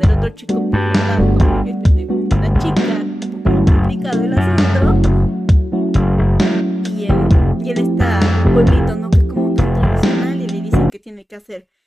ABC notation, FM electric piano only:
X:1
M:4/4
L:1/16
Q:1/4=66
K:Glyd
V:1 name="FM electric piano"
z2 [G,A,B,DF]3 [G,A,B,DF]4 [G,A,B,DF]3 [G,A,B,DF]3 [F,A,CEF]- | [F,A,CEF]2 [F,A,CEF]3 [F,A,CEF]4 [F,A,CEF]3 [F,A,CEF]3 [=F,A,=CEG]- | [=F,A,=CEG]2 [F,A,CEG]3 [F,A,CEG]4 [F,A,CEG]3 [F,A,CEG]3 [E,A,^CD^F] |]